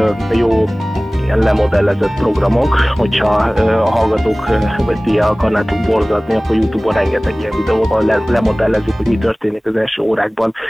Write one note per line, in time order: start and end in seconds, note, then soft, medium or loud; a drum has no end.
0.00 0.17 G1 medium
0.00 0.49 G2 soft
0.00 0.15 F3 medium
0.00 0.16 B3 medium
0.00 0.16 D4 medium
0.00 0.18 D4 medium
0.00 0.19 G4 medium
0.00 0.19 B4 medium
0.00 0.20 F5 medium
0.00 0.48 F5 medium
0.07 cross-stick medium
0.19 0.53 G1 medium
0.19 0.47 F3 medium
0.19 0.47 B3 medium
0.19 0.32 D4 medium
0.19 0.47 D4 medium
0.19 0.33 G4 medium
0.19 0.33 B4 medium
0.19 0.33 F5 medium
0.19 ride soft
0.33 0.44 D4 medium
0.33 0.44 G4 medium
0.33 0.44 B4 medium
0.33 0.45 F5 medium
0.33 kick medium
0.33 cross-stick medium
0.33 ride soft
0.51 1.04 G2 medium
0.51 1.10 D3 medium
0.51 0.61 F3 medium
0.51 0.61 B3 medium
0.51 0.62 D4 medium
0.51 0.58 A5 medium
0.51 kick medium
0.51 ride soft
0.67 0.93 F3 medium
0.67 0.93 B3 medium
0.67 0.94 D4 medium
0.67 0.80 G4 soft
0.67 0.80 B4 soft
0.67 0.81 F5 soft
0.67 cross-stick medium
0.80 0.95 D4 medium
0.80 0.95 G4 soft
0.80 0.94 B4 medium
0.80 0.93 F5 medium
0.80 1.44 A#5 medium
0.80 ride soft
0.94 1.53 A#3 medium
0.94 1.53 D#4 medium
0.94 1.53 G4 medium
0.94 1.11 G4 soft
0.94 1.11 B4 soft
0.94 1.10 F5 soft
0.94 kick medium
0.94 cross-stick medium
0.94 ride soft
1.12 1.74 C2 medium
1.12 1.71 C3 soft
1.12 1.41 D#4 medium
1.12 1.41 A#4 medium
1.12 1.42 C5 medium
1.12 1.43 D#5 medium
1.12 kick medium
1.12 cross-stick medium
1.12 ride soft
1.42 1.55 D#4 soft
1.42 1.55 A#4 soft
1.42 1.56 C5 soft
1.42 1.56 D#5 medium
1.42 2.06 G5 medium
1.42 cross-stick medium
1.42 ride soft
1.56 1.66 D#4 medium
1.56 1.67 A#4 medium
1.56 1.67 C5 medium
1.56 1.67 D#5 medium
1.56 kick medium
1.56 ride soft
1.74 2.32 G2 soft
1.74 2.00 G2 medium
1.74 2.03 A#3 medium
1.74 2.03 D#4 soft
1.74 2.03 G4 medium
1.74 kick medium
1.74 cross-stick medium
1.74 ride soft
1.89 2.02 A#4 soft
1.89 2.03 C5 soft
1.89 2.03 D#5 soft
1.89 cross-stick medium
2.02 2.17 C2 medium
2.02 2.18 D#4 medium
2.02 2.17 A#4 medium
2.02 2.16 C5 medium
2.02 2.15 D#5 medium
2.02 2.67 A5 medium
2.02 ride soft
2.16 2.60 A#3 medium
2.16 2.60 D#4 medium
2.16 2.60 G4 medium
2.16 2.33 A#4 soft
2.16 2.33 C5 soft
2.16 2.32 D#5 soft
2.16 kick medium
2.16 cross-stick medium
2.16 ride soft
2.34 2.61 C2 medium
2.34 2.93 C3 soft
2.34 2.62 D#4 medium
2.34 2.64 A#4 medium
2.34 2.64 C5 medium
2.34 2.65 D#5 medium
2.34 kick medium
2.34 ride medium
2.51 cross-stick medium
2.64 2.91 C2 medium
2.64 2.83 A#3 soft
2.64 2.77 D#4 medium
2.64 2.83 D#4 medium
2.64 2.84 G4 medium
2.64 2.77 A#4 medium
2.64 2.78 C5 medium
2.64 2.78 D#5 medium
2.64 3.28 A#5 medium
2.64 ride soft
2.78 2.88 D#4 medium
2.78 2.89 A#4 medium
2.78 2.89 C5 medium
2.78 2.89 D#5 medium
2.78 kick medium
2.78 cross-stick medium
2.78 ride soft
2.96 3.48 C2 medium
2.96 3.54 G2 medium
2.96 3.07 A#3 soft
2.96 3.07 D#4 medium
2.96 3.07 G4 medium
2.96 kick medium
2.96 ride soft
3.11 3.53 A#3 medium
3.11 3.53 D#4 medium
3.11 3.53 G4 medium
3.11 3.25 A#4 soft
3.11 3.26 C5 soft
3.11 3.25 D#5 soft
3.11 cross-stick medium
3.25 3.40 D#4 soft
3.25 3.39 A#4 soft
3.25 3.38 C5 soft
3.25 3.37 D#5 medium
3.25 3.54 A5 medium
3.25 ride soft
3.38 3.55 A#4 soft
3.38 3.55 C5 soft
3.38 3.54 D#5 soft
3.38 kick medium
3.38 cross-stick medium
3.38 ride soft
3.56 4.18 F2 medium
3.56 4.15 F3 medium
3.56 3.97 C4 soft
3.56 3.97 D#4 medium
3.56 3.85 F4 medium
3.56 3.85 G#4 medium
3.56 3.97 G#4 medium
3.56 3.86 C5 medium
3.56 3.87 D#5 medium
3.56 3.88 G#5 medium
3.56 kick medium
3.56 cross-stick medium
3.56 ride soft
3.86 3.99 F4 soft
3.86 3.99 G#4 medium
3.86 4.00 C5 soft
3.86 4.00 D#5 medium
3.86 4.18 G5 medium
3.86 cross-stick medium
3.86 ride soft
4.00 4.11 F4 medium
4.00 4.11 G#4 medium
4.00 4.11 C5 medium
4.00 4.11 D#5 medium
4.00 kick medium
4.00 ride soft
4.17 4.44 C2 medium
4.17 4.76 C3 soft
4.17 4.44 C4 medium
4.17 4.44 D#4 soft
4.17 4.44 G#4 medium
4.17 4.49 F5 medium
4.17 kick medium
4.17 cross-stick medium
4.17 ride soft
4.34 4.47 G#4 soft
4.34 4.47 C5 soft
4.34 4.48 D#5 soft
4.34 cross-stick medium
4.47 4.61 C2 medium
4.47 4.59 C4 soft
4.47 4.59 D#4 soft
4.47 4.62 F4 medium
4.47 4.62 G#4 medium
4.47 4.59 G#4 soft
4.47 4.61 C5 medium
4.47 4.60 D#5 medium
4.47 5.35 G#5 medium
4.47 ride soft
4.61 5.03 F3 medium
4.61 5.04 G#3 medium
4.61 5.04 D4 medium
4.61 4.77 G#4 soft
4.61 4.77 C5 soft
4.61 4.77 D#5 soft
4.61 kick medium
4.61 cross-stick medium
4.61 ride soft
4.78 5.05 A#1 medium
4.78 5.37 A#2 soft
4.78 5.06 G#4 medium
4.78 5.07 A#4 medium
4.78 5.08 D5 medium
4.78 5.08 F5 medium
4.78 kick medium
4.78 ride soft
4.95 cross-stick medium
5.07 5.39 A#1 medium
5.07 5.35 F3 medium
5.07 5.35 G#3 soft
5.07 5.35 D4 medium
5.07 5.21 G#4 medium
5.07 5.21 A#4 medium
5.07 5.22 D5 medium
5.07 5.21 F5 medium
5.07 ride soft
5.22 5.32 G#4 medium
5.22 5.33 A#4 medium
5.22 5.33 D5 medium
5.22 5.33 F5 medium
5.22 kick medium
5.22 cross-stick medium
5.22 ride soft
5.40 5.98 F2 medium
5.40 5.68 G2 medium
5.40 5.50 F3 soft
5.40 5.51 G#3 medium
5.40 5.51 D4 medium
5.40 5.47 D5 medium
5.40 kick medium
5.40 ride soft
5.55 5.81 F3 medium
5.55 5.82 G#3 medium
5.55 5.82 D4 medium
5.55 5.68 A#4 soft
5.55 5.69 D5 soft
5.55 5.69 F5 soft
5.55 cross-stick medium
5.68 5.98 F2 medium
5.68 5.84 G#4 medium
5.68 5.84 A#4 medium
5.68 5.81 D5 soft
5.68 6.32 F5 medium
5.68 5.83 F5 medium
5.68 ride soft
5.82 6.40 A#3 medium
5.82 6.41 C4 medium
5.82 6.41 G4 medium
5.82 6.00 A#4 soft
5.82 5.98 D5 soft
5.82 5.99 F5 soft
5.82 kick medium
5.82 cross-stick medium
5.82 ride soft
6.00 6.62 D#2 medium
6.00 6.59 D#3 medium
6.00 6.29 D#4 medium
6.00 6.30 G4 medium
6.00 6.31 C5 medium
6.00 6.31 D#5 medium
6.00 kick medium
6.00 cross-stick medium
6.00 ride soft
6.30 6.43 D#4 soft
6.30 6.44 G4 soft
6.30 6.44 C5 soft
6.30 6.45 D#5 soft
6.30 6.94 G5 medium
6.30 cross-stick medium
6.30 ride soft
6.44 6.55 D#4 medium
6.44 6.55 G4 medium
6.44 6.55 C5 medium
6.44 6.55 D#5 medium
6.44 kick medium
6.44 ride soft
6.61 6.88 A#1 medium
6.61 7.20 A#2 soft
6.61 7.03 A#3 soft
6.61 7.03 C4 medium
6.61 7.03 G4 medium
6.61 kick medium
6.61 cross-stick medium
6.61 ride soft
6.78 6.91 G4 soft
6.78 6.92 C5 soft
6.78 6.92 D#5 soft
6.78 cross-stick medium
6.90 7.05 D#2 medium
6.90 7.06 D#4 medium
6.90 7.06 G4 medium
6.90 7.05 C5 medium
6.90 7.04 D#5 medium
6.90 7.48 A5 medium
6.90 ride soft
7.05 7.47 A#3 medium
7.05 7.48 C4 medium
7.05 7.48 G4 medium
7.05 7.22 G4 soft
7.05 7.21 C5 soft
7.05 7.21 D#5 soft
7.05 kick medium
7.05 cross-stick medium
7.05 ride soft
7.23 7.49 D#2 medium
7.23 7.81 D#3 medium
7.23 7.51 D#4 medium
7.23 7.52 G4 medium
7.23 7.52 C5 medium
7.23 7.53 D#5 medium
7.23 kick medium
7.23 ride soft
7.39 cross-stick medium
7.52 7.79 D#2 medium
7.52 7.94 A#3 medium
7.52 7.94 C4 soft
7.52 7.66 D#4 medium
7.52 7.66 G4 medium
7.52 7.94 G4 medium
7.52 7.67 C5 medium
7.52 7.67 D#5 medium
7.52 7.81 C6 medium
7.52 ride soft
7.67 7.77 D#4 medium
7.67 7.77 G4 medium
7.67 7.77 C5 medium
7.67 7.78 D#5 medium
7.67 kick medium
7.67 cross-stick medium
7.67 ride soft
7.82 8.36 D#2 medium
7.82 8.42 A#2 medium
7.82 8.15 A#5 medium
7.82 kick medium
7.82 ride soft
8.00 8.26 A#3 medium
8.00 8.26 C4 medium
8.00 8.26 G4 medium
8.00 8.13 G4 soft
8.00 8.14 C5 soft
8.00 8.14 D#5 soft
8.00 cross-stick medium
8.12 8.28 D#4 soft
8.12 8.29 G4 soft
8.12 8.28 C5 soft
8.12 8.27 D#5 soft
8.12 9.31 A5 medium
8.12 ride soft
8.27 8.85 G3 soft
8.27 8.85 C4 soft
8.27 8.85 D#4 medium
8.27 8.44 G4 soft
8.27 8.44 C5 soft
8.27 8.43 D#5 soft
8.27 kick medium
8.27 cross-stick medium
8.27 ride soft
8.45 9.06 A1 medium
8.45 9.03 A2 medium
8.45 8.73 G4 medium
8.45 8.74 C5 medium
8.45 8.75 D#5 medium
8.45 8.75 A5 medium
8.45 kick medium
8.45 cross-stick medium
8.45 ride soft
8.74 8.88 G4 soft
8.74 8.88 C5 medium
8.74 8.89 D#5 soft
8.74 8.89 A5 soft
8.74 cross-stick medium
8.74 ride medium
8.88 8.99 G4 medium
8.88 8.99 C5 medium
8.88 8.99 D#5 medium
8.88 9.00 A5 medium
8.88 kick medium
8.88 ride soft
9.06 9.31 D#2 medium
9.06 9.31 A2 medium
9.06 9.24 G3 soft
9.06 9.24 C4 medium
9.06 9.25 D#4 soft
9.06 kick medium
9.06 cross-stick medium
9.06 ride soft
9.22 9.31 C5 soft
9.22 9.31 D#5 soft
9.22 9.31 A5 soft
9.22 cross-stick medium